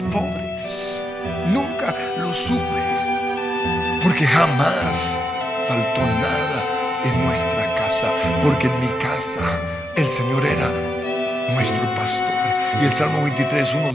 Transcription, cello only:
X:1
M:4/4
L:1/8
Q:1/4=52
K:Em
V:1 name="Cello" clef=bass
E,,2 E,,2 E,,2 E,,2 | E,,2 E,,2 E,,2 E,,2 | E,,2 E,,2 A,,2 A,,2 |]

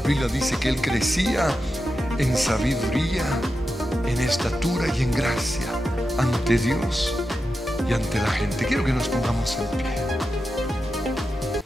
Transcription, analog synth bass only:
X:1
M:4/4
L:1/16
Q:1/4=124
K:Cm
V:1 name="Analog synth bass" clef=bass
z2 C,, G,,, z C,, z C,, z C,, C,, C,, z C,, z C,, | z2 C,, G,,, z C,, z C,, z C,, C,, C,, z C,, z C,, | z2 B,,, F,, z B,,, z B,,, z B,,, B,,, B,,, z B,,, z B,,, | z2 B,,, F,, z B,,, z B,,, z B,,, B,,, B,,, z B,, z A,,, |
z2 A,,, E,, z A,,, z A,,, z A,,, A,,, A,,, z A,,, z A,,, | z2 A,,, E,, z A,,, z A,,, z A,,, A,,, A,,, z A,,, z A,,, |]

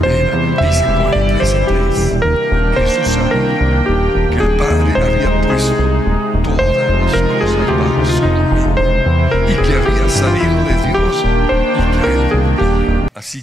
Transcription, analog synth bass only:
X:1
M:4/4
L:1/16
Q:1/4=110
K:Cm
V:1 name="Analog synth bass" clef=bass
=E,,,2 =E,,2 E,,,2 E,,,2 G,,,2 G,,,2 E,,,2 E,,, E,,, | E,,, z E,,,2 E,,, z E,,,2 C,,2 C,,2 E,,,2 E,,, E,,, | E,,,2 E,,2 E,,,2 E,,,2 C,,2 C,,2 E,,, z E,,, E,,, | F,,, z F,,,2 F,,, z F,,,2 D,,2 D,,2 F,,,2 F,,, F,,, |
=E,,,2 =E,,2 E,,,2 E,,,2 G,,,2 G,,,2 E,,,2 E,,, E,,, | E,,, z E,,,2 E,,, z E,,,2 C,,2 C,,2 E,,,2 E,,, E,,, |]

